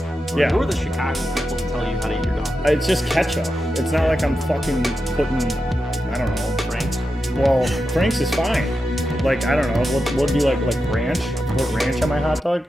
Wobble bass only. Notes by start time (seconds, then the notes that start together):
Already playing: E2
0.72 E2
1.15 E1
2.02 G1
2.24 E1
2.67 B1
3.33 E2
4.19 E2
4.63 E1
5.50 E1
5.72 B1
6.15 A1
6.80 B1
7.67 B1
8.11 B1
8.98 D#2
9.20 B1
9.63 A1
10.28 B1
11.15 B1
11.59 B1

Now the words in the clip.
Who, Yeah. who are the Chicago people to tell you how to eat your dog? it's just ketchup. It's not Yeah. like I'm fucking putting. I don't know. Frank's. Well, Frank's is fine. Yeah. Like I don't know what would be like like ranch to put Yeah. ranch on my hot dog.